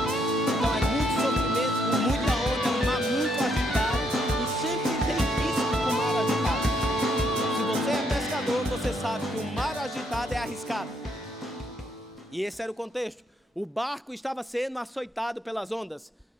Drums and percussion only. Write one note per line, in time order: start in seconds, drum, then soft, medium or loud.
0.08 open hi-hat medium
0.08 shaker loud
0.28 shaker medium
0.46 snare loud
0.46 open hi-hat medium
0.46 shaker loud
0.64 kick medium
0.64 shaker medium
0.81 kick loud
0.81 open hi-hat medium
0.81 shaker medium
1.00 kick medium
1.00 shaker medium
1.17 snare loud
1.17 open hi-hat medium
1.17 shaker medium
1.36 kick medium
1.36 shaker medium
1.54 open hi-hat medium
1.54 shaker loud
1.74 shaker medium
1.91 snare loud
1.91 open hi-hat medium
1.91 shaker medium
2.09 kick medium
2.09 shaker medium
2.20 snare soft
2.27 kick loud
2.27 crash loud
2.27 shaker loud
2.46 kick medium
2.46 shaker medium
2.63 snare loud
2.63 open hi-hat medium
2.63 shaker loud
2.83 kick medium
2.83 shaker medium
3.01 open hi-hat medium
3.01 shaker loud
3.20 shaker medium
3.38 snare loud
3.38 open hi-hat medium
3.38 shaker loud
3.56 kick medium
3.56 snare soft
3.56 shaker medium
3.74 kick loud
3.74 open hi-hat medium
3.74 shaker loud
3.93 kick medium
3.93 shaker medium
4.10 snare loud
4.10 open hi-hat medium
4.10 shaker loud
4.28 kick medium
4.28 shaker medium
4.47 open hi-hat medium
4.47 shaker loud
4.66 shaker medium
4.84 snare loud
4.84 open hi-hat medium
4.84 shaker loud
5.01 kick loud
5.01 snare soft
5.01 shaker medium
5.19 kick loud
5.19 open hi-hat medium
5.19 shaker loud
5.37 kick medium
5.37 shaker medium
5.56 snare loud
5.56 open hi-hat medium
5.56 shaker medium
5.73 kick medium
5.73 shaker medium
5.90 open hi-hat medium
5.90 shaker loud
6.09 shaker medium
6.28 snare loud
6.28 open hi-hat medium
6.28 shaker loud
6.45 kick medium
6.45 shaker medium
6.58 snare soft
6.62 kick loud
6.62 open hi-hat medium
6.62 shaker loud
6.81 kick medium
6.81 shaker medium
6.99 snare loud
6.99 open hi-hat medium
6.99 shaker loud
7.18 kick medium
7.18 shaker medium
7.36 snare medium
7.36 shaker loud
7.57 shaker medium
7.73 snare loud
7.73 shaker loud
7.93 snare loud
7.93 shaker medium
8.10 kick loud
8.10 crash loud
8.10 shaker medium
8.28 open hi-hat soft
8.28 shaker medium
8.39 shaker soft
8.46 snare loud
8.46 open hi-hat medium
8.46 shaker medium
8.65 kick medium
8.65 open hi-hat medium
8.65 shaker loud
8.75 shaker soft
8.83 kick loud
8.83 open hi-hat medium
8.83 shaker medium
9.02 open hi-hat medium
9.12 shaker soft
9.19 snare loud
9.19 open hi-hat medium
9.19 shaker medium
9.37 open hi-hat medium
9.37 shaker medium
9.57 kick loud
9.57 open hi-hat medium
9.57 shaker medium
9.74 open hi-hat medium
9.74 shaker loud
9.92 open hi-hat medium
9.92 shaker medium
9.96 snare loud
10.12 kick medium
10.12 open hi-hat medium
10.12 shaker loud
10.29 kick loud
10.29 open hi-hat medium
10.29 shaker medium
10.46 shaker medium
10.52 open hi-hat medium
10.57 shaker soft
10.66 snare loud
10.66 open hi-hat medium
10.66 shaker medium
10.87 open hi-hat medium
10.94 shaker soft
11.05 kick loud
11.05 open hi-hat medium
11.23 open hi-hat soft
11.41 snare loud
11.41 open hi-hat medium
11.59 kick medium
11.59 open hi-hat medium
11.79 kick loud
11.79 open hi-hat medium
11.97 open hi-hat soft
12.17 snare loud
12.17 open hi-hat medium
12.35 open hi-hat soft
12.53 kick loud
12.53 open hi-hat medium
12.71 open hi-hat medium
12.88 snare loud
12.88 open hi-hat medium
13.08 kick medium
13.08 open hi-hat medium
13.18 kick medium
13.26 kick medium
13.26 open hi-hat medium
13.44 open hi-hat medium
13.62 snare loud
13.62 open hi-hat medium
13.82 open hi-hat medium